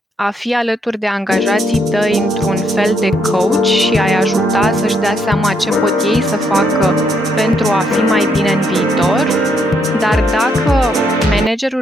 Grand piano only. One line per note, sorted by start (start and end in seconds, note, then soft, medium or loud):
1.29 2.10 G3 medium
1.29 2.11 A#3 medium
1.29 2.11 D4 medium
1.33 2.12 F4 medium
1.33 2.13 A4 medium
2.11 3.47 G3 medium
2.11 3.48 A#3 medium
2.11 3.49 D4 medium
2.16 3.50 F4 medium
2.16 3.50 G4 medium
3.50 4.30 G3 medium
3.50 4.31 A#3 medium
3.50 4.32 D4 medium
3.50 4.32 F4 medium
3.55 4.33 A4 medium
4.32 5.68 G3 medium
4.32 5.69 A#3 medium
4.32 5.69 D4 medium
4.36 5.70 F4 medium
4.36 5.71 G4 medium
5.70 6.50 G3 medium
5.70 6.51 C4 medium
5.70 6.52 D4 medium
5.74 6.53 D#4 medium
5.74 6.53 A#4 medium
6.52 7.88 G3 medium
6.52 7.89 C4 medium
6.52 7.90 D4 medium
6.57 7.90 D#4 medium
6.57 7.91 A4 medium
7.90 8.71 G3 medium
7.90 8.72 C4 medium
7.90 8.72 D4 medium
7.95 8.73 D#4 medium
7.95 8.74 A#4 medium
8.75 9.26 G3 medium
8.75 9.27 C4 medium
8.75 9.28 D4 medium
8.75 9.28 D#4 medium
8.75 9.28 A4 medium
9.28 10.09 G3 medium
9.28 10.09 C4 medium
9.28 10.10 D4 medium
9.32 10.11 D#4 medium
9.32 10.11 A#4 medium
10.10 10.91 A3 medium
10.10 10.91 C4 medium
10.10 10.92 D4 medium
10.14 10.93 F4 medium
10.14 10.94 C5 medium
10.93 11.47 A3 medium
10.93 11.47 C4 medium
10.93 11.47 D4 medium
10.97 11.47 F4 medium
10.97 11.47 A4 medium